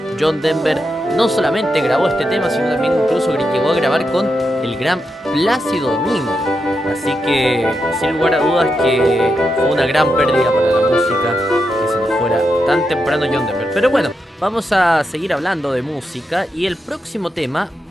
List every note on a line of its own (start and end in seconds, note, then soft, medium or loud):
0.00 0.38 G3 soft
0.00 0.13 G4 soft
0.00 0.14 G4 soft
0.04 0.13 D5 soft
0.14 0.25 A4 soft
0.24 0.44 B4 soft
0.24 0.34 D5 soft
0.44 0.94 E3 medium
0.44 0.65 E4 medium
0.44 0.66 G4 soft
0.44 1.65 E5 soft
0.64 0.76 C4 medium
0.64 0.84 B4 soft
0.74 0.85 D4 medium
0.83 1.06 E4 medium
0.83 1.03 E5 soft
1.04 1.53 C3 medium
1.04 1.23 F4 medium
1.04 1.26 A4 soft
1.04 1.59 A4 medium
1.24 1.43 E4 medium
1.24 1.44 C5 soft
1.43 1.52 E4 medium
1.43 1.61 E5 soft
1.62 2.11 D3 medium
1.62 1.83 D4 medium
1.62 1.84 A4 medium
1.62 2.23 F5 medium
1.62 2.21 F5 medium
1.82 1.93 B3 medium
1.82 2.03 D5 medium
1.92 2.03 C4 medium
2.01 2.23 G3 medium
2.01 2.21 F5 medium
2.20 2.68 B2 medium
2.20 2.42 A3 medium
2.20 2.41 D5 medium
2.20 2.80 D5 medium
2.20 2.79 G5 medium
2.39 2.51 B3 medium
2.39 2.61 G5 medium
2.50 2.61 A3 medium
2.59 2.77 B3 medium
2.59 2.77 B5 medium
2.77 3.34 A3 medium
2.77 2.99 C4 medium
2.77 3.39 C5 medium
2.77 3.38 C5 medium
2.77 2.92 F5 medium
2.98 3.08 A3 medium
3.08 3.17 B3 medium
3.08 3.39 E5 soft
3.17 3.39 C4 medium
3.37 4.02 G3 medium
3.37 3.68 D4 medium
3.37 3.98 B4 medium
3.37 4.02 B4 medium
3.37 4.01 D5 medium
3.68 3.80 A3 medium
3.78 4.02 B3 medium
3.98 5.05 C3 soft
3.98 4.63 C4 medium
3.98 4.56 C5 soft
3.98 4.94 C5 medium
3.98 5.04 E5 soft
4.61 4.84 E5 medium
4.82 4.95 C5 medium
4.93 5.05 D5 soft
5.04 5.25 E5 medium
5.24 5.34 G2 medium
5.24 5.34 D4 medium
5.24 5.35 D5 medium
5.24 5.47 B5 medium
5.45 5.54 G2 medium
5.45 5.54 D4 medium
5.45 5.54 D5 soft
5.45 5.57 D6 medium
5.55 5.68 C6 medium
5.64 5.75 G2 medium
5.64 5.73 D4 medium
5.64 5.75 D5 soft
5.64 5.86 B5 medium
5.85 5.95 F#2 medium
5.85 5.94 D4 soft
5.85 6.41 A4 medium
5.85 5.95 D5 medium
5.85 6.08 A5 medium
6.05 6.15 F#2 medium
6.05 6.14 D4 medium
6.05 6.16 D5 soft
6.05 6.18 C6 medium
6.16 6.25 B5 medium
6.24 6.35 F#2 medium
6.24 6.34 D4 medium
6.24 6.35 D5 medium
6.24 6.47 A5 medium
6.43 6.54 G2 medium
6.43 6.53 D4 medium
6.43 7.01 B4 medium
6.43 6.54 B4 medium
6.43 6.64 G5 medium
6.63 6.74 G2 medium
6.63 6.72 D4 medium
6.63 6.73 B4 soft
6.63 6.74 G5 medium
6.76 6.80 A5 medium
6.84 6.93 G2 medium
6.84 6.93 D4 medium
6.84 6.94 B4 medium
6.84 6.92 B5 medium
7.01 7.13 G2 medium
7.01 7.12 D4 medium
7.01 7.11 B4 medium
7.01 7.30 G5 medium
7.05 7.14 B4 medium
7.22 7.33 G2 medium
7.22 7.32 D4 medium
7.22 7.34 B4 medium
7.22 7.31 D5 medium
7.28 7.38 A5 medium
7.37 7.46 G5 medium
7.41 7.52 G2 medium
7.41 7.51 D4 medium
7.41 7.53 B4 medium
7.41 7.51 C5 medium
7.41 7.56 F#5 medium
7.54 7.63 G5 medium
7.62 7.71 E2 medium
7.62 7.71 E4 medium
7.62 8.20 B4 medium
7.62 7.73 B4 medium
7.62 7.70 G5 loud
7.81 7.91 E2 medium
7.81 7.90 E4 medium
7.81 7.93 B4 medium
7.81 7.86 B5 medium
7.92 7.97 A5 medium
8.01 8.10 E2 medium
8.01 8.10 E4 medium
8.01 8.11 B4 medium
8.01 8.08 G5 medium
8.19 8.30 D#2 medium
8.19 8.29 F#4 medium
8.19 8.30 B4 medium
8.19 8.78 D#5 medium
8.19 8.43 F#5 loud
8.40 8.49 D#2 medium
8.40 8.49 F#4 medium
8.40 8.49 B4 medium
8.40 8.51 A5 loud
8.50 8.61 G5 medium
8.58 8.68 D#2 medium
8.58 8.69 F#4 medium
8.58 8.67 B4 medium
8.58 8.79 F#5 loud
8.78 8.87 E2 medium
8.78 9.38 G4 medium
8.78 8.88 G4 medium
8.78 8.88 B4 medium
8.78 8.98 E5 loud
8.98 9.07 E2 medium
8.98 9.07 G4 medium
8.98 9.07 B4 medium
8.98 9.03 E5 medium
9.09 9.17 F#5 loud
9.17 9.27 E2 medium
9.17 9.26 G4 medium
9.17 9.27 B4 medium
9.17 9.37 G5 loud
9.37 9.46 E2 medium
9.37 9.46 G4 medium
9.37 9.56 B4 medium
9.37 9.47 B4 medium
9.37 9.69 E5 loud
9.57 9.66 E2 medium
9.57 9.65 G4 medium
9.57 9.66 B4 medium
9.57 9.77 C5 medium
9.75 9.85 E2 medium
9.75 9.85 G4 medium
9.75 9.85 B4 medium
9.75 9.93 D5 medium
9.94 10.44 E2 medium
9.94 11.08 C5 loud
9.94 10.14 C6 loud
10.15 10.27 E6 loud
10.25 10.35 D6 loud
10.33 10.40 G4 medium
10.33 10.40 C5 medium
10.33 10.53 C6 loud
10.53 11.01 F2 medium
10.53 10.59 B5 loud
10.73 10.77 D6 loud
10.83 10.87 E6 loud
10.91 10.98 F4 medium
10.91 10.98 D5 medium
10.91 11.13 F6 loud
11.09 11.59 G2 medium
11.09 11.69 B4 medium
11.09 11.30 D6 loud
11.31 11.43 F6 loud
11.41 11.50 E6 medium
11.50 11.57 F4 medium
11.50 11.56 B4 medium
11.50 11.71 D6 loud
11.68 12.19 A2 medium
11.68 12.07 A4 medium
11.68 11.92 C6 medium
11.90 12.00 E6 medium
12.01 12.05 C6 medium
12.08 12.15 E4 medium
12.08 12.16 C5 medium
12.08 12.28 A5 medium
12.28 12.79 F2 medium
12.28 12.89 C5 medium
12.28 12.35 A5 medium
12.49 12.59 C6 medium
12.61 12.71 B5 medium
12.68 12.76 F4 medium
12.68 12.77 C5 medium
12.68 12.89 A5 medium
12.87 13.40 F2 medium
12.87 13.51 D5 medium
12.87 13.09 G5 medium
13.09 13.14 F5 medium
13.19 13.30 G5 medium
13.28 13.37 D4 soft
13.28 13.38 D5 medium
13.28 13.52 A5 medium
13.50 14.04 G2 medium
13.50 13.92 B4 medium
13.50 14.12 D5 medium
13.92 14.00 D4 medium
13.92 14.12 G4 medium
13.92 14.01 B4 soft